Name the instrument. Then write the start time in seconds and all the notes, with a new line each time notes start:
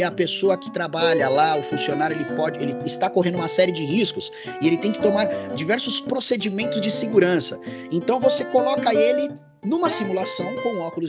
steel-string acoustic guitar
Already playing: G3
0.11 A2
0.45 C#4
0.66 A3
0.99 C#4 B4
1.19 A2 A4
1.34 F#4
1.53 A4
1.71 A3 F#4
1.91 E4
2.10 F4
2.28 G2 D3 B3
2.60 B3
2.80 D3
3.35 D3 A4
3.90 D3
4.44 D2 F#4
4.64 E4
4.78 C4 D4
4.99 F#2 D4
5.31 G2
5.53 A2 C#4
5.86 C#4
6.06 C#4
6.40 G4
6.60 D2 D3 C4 D4 A4
6.93 C4
7.11 D3 F4
7.66 A2 C4
8.01 C4
8.21 D3 D4
8.38 F4
8.58 D4
8.76 D2 C4
8.95 D4
9.29 D3
9.63 A4
9.84 A2 F4 A4
10.03 F4 A4
10.20 A4 C5
10.39 D3 A4 C5
10.57 C5
10.92 G2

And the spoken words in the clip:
a pessoa que trabalha lá, o funcionário, ele pode, ele está correndo uma série de riscos e ele tem que tomar diversos procedimentos de segurança. Então você coloca ele numa simulação com óculos